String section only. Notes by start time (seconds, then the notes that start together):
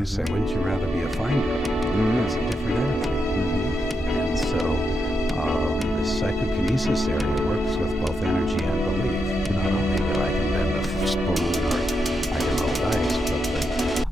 0.27 B3 F#4 D5 E5
3.05 G4
5.81 A3 F#4
8.59 G3 D5 E5
11.36 B3 E5